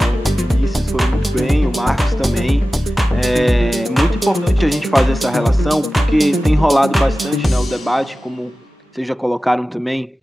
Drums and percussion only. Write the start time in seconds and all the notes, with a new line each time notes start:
0.01 kick, clap, shaker
0.26 open hi-hat, shaker
0.38 shaker
0.50 kick, shaker
0.75 open hi-hat, shaker
0.88 shaker
1.00 kick, clap, shaker
1.25 open hi-hat, shaker
1.37 shaker
1.49 kick, shaker
1.74 open hi-hat, shaker
1.87 shaker
1.99 kick, clap, shaker
2.24 open hi-hat, shaker
2.37 shaker
2.49 kick, shaker
2.74 open hi-hat, shaker
2.86 shaker
2.98 kick, clap, shaker
3.23 open hi-hat, shaker
3.36 shaker
3.48 kick, shaker
3.73 open hi-hat, shaker
3.85 shaker
3.97 kick, clap, shaker
4.22 open hi-hat, shaker
4.35 shaker
4.47 kick, shaker
4.72 open hi-hat, shaker
4.84 shaker
4.97 kick, clap, shaker
5.21 open hi-hat, shaker
5.34 shaker
5.46 kick, shaker
5.71 open hi-hat, shaker
5.84 shaker
5.96 kick, clap, shaker
6.21 open hi-hat, shaker
6.33 shaker
6.45 kick, shaker
6.70 open hi-hat, shaker
6.83 shaker
6.95 kick, clap, shaker
7.20 open hi-hat, shaker
7.32 shaker
7.44 kick, crash